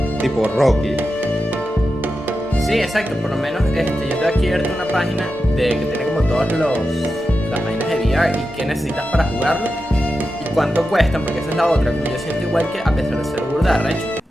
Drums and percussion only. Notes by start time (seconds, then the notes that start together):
0.06 davul high
0.20 davul high
0.44 davul high
0.68 davul low
0.84 davul high
0.99 davul high
1.23 davul high
1.38 davul high
1.53 davul high
1.66 davul high
1.77 davul low
2.04 davul high
2.17 davul high
2.28 davul high
2.40 davul high
2.52 davul low
2.95 davul high
3.06 davul high
3.60 davul low
3.87 davul high
4.11 davul high
4.24 davul high
4.36 davul low
4.65 davul high
4.78 davul high
4.90 davul high
5.18 davul high
5.44 davul low
5.71 davul high
5.95 davul high
6.08 davul high
6.20 davul low
6.50 davul high
6.63 davul high
6.75 davul high
7.05 davul high
7.29 davul low
7.56 davul high
7.81 davul high
7.93 davul high
8.05 davul low
8.34 davul high
8.47 davul high
8.60 davul high
8.75 davul high
8.89 davul high
9.02 davul high
9.14 davul low
9.28 davul high
9.42 davul high
9.66 davul high
9.78 davul high
9.91 davul low
10.20 davul high
10.33 davul high
10.46 davul high
10.76 davul high
11.00 davul low
11.28 davul high
11.52 davul high
11.64 davul high
11.76 davul low
12.06 davul high
12.19 davul high
12.30 davul high
12.60 davul high
12.86 davul low
13.38 davul high
13.50 davul high
13.62 davul low
13.91 davul high
14.04 davul high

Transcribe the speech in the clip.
Tipo Rocky. Sí, exacto. Por lo menos este, yo tengo aquí abierto una página de que tiene como todas los las vainas de VR y qué necesitas para jugarlo y cuánto cuestan, porque esa es la otra. Como yo siento igual que a pesar de ser burda